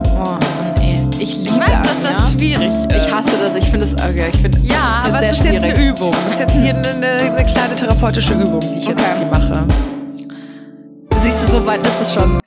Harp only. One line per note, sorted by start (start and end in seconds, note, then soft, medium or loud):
0.00 0.37 D2 medium
0.00 0.39 F3 medium
0.00 0.36 A3 medium
0.00 0.36 C4 medium
0.00 0.36 E4 medium
0.38 1.46 D2 medium
0.38 1.47 F3 medium
0.38 1.48 C4 medium
0.38 1.49 E4 loud
0.44 1.51 A3 medium
1.46 2.60 D2 medium
1.46 2.60 F3 medium
1.46 2.61 C4 medium
1.46 2.55 E4 loud
1.51 2.54 A3 medium
2.54 5.46 D3 medium
2.54 3.23 G3 medium
2.54 3.21 A3 medium
2.54 3.21 C#4 medium
2.54 3.21 E4 loud
3.24 5.01 G3 medium
3.24 5.04 A3 medium
3.24 5.03 C#4 medium
3.24 5.05 D4 medium
3.24 5.04 E4 loud
5.02 5.46 G3 medium
5.02 5.37 A3 medium
5.02 5.38 C#4 medium
5.02 5.38 E4 medium
5.06 5.37 D4 medium
5.38 6.11 D2 medium
5.38 6.11 F3 medium
5.38 6.07 A3 medium
5.38 6.07 C4 medium
5.44 6.07 E4 medium
6.10 7.19 D2 medium
6.10 7.19 F3 medium
6.10 7.18 A3 medium
6.10 7.20 C4 medium
6.15 7.22 E4 loud
7.19 8.31 D2 medium
7.19 8.31 F3 medium
7.19 8.29 A3 medium
7.19 8.32 C4 medium
7.19 8.26 E4 loud
8.23 11.17 D3 medium
8.23 8.93 G3 medium
8.23 8.93 C#4 medium
8.23 8.93 E4 loud
8.29 8.92 A3 medium
8.93 11.17 G3 medium
8.93 11.11 A3 medium
8.93 11.17 C#4 medium
8.93 11.12 E4 loud
8.98 11.78 D4 medium
11.11 11.82 D2 medium
11.11 11.82 F3 medium
11.11 11.78 A3 medium
11.11 11.79 C4 medium
11.11 11.79 E4 medium
11.81 12.40 D2 medium
11.81 12.40 F3 medium
11.81 12.40 A3 medium
11.81 12.40 C4 medium
11.87 12.40 E5 loud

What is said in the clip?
Oh Mann, ey. Ich liebe Ich weiß, dass mir. das schwierig ist. ich hasse das. Ich finde es, okay, ich finde, Ja, ich find's aber sehr es ist jetzt eine schwierig. Übung. Das ist jetzt hier eine, eine, eine kleine therapeutische Übung, die ich jetzt Okay. mit dir mache. Siehst du, so weit ist es schon.